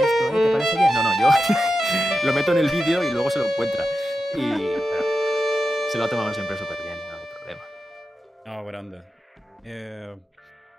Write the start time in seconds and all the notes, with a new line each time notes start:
0.03 A#4
0.32 A3
0.62 E5
0.78 G5
0.91 A5
1.21 G5
1.35 E5
1.49 F5
1.80 E5
2.11 D5
2.47 C5
2.64 D5
2.81 E5
3.00 D5
3.17 C#5
4.40 D4
4.62 A4 D5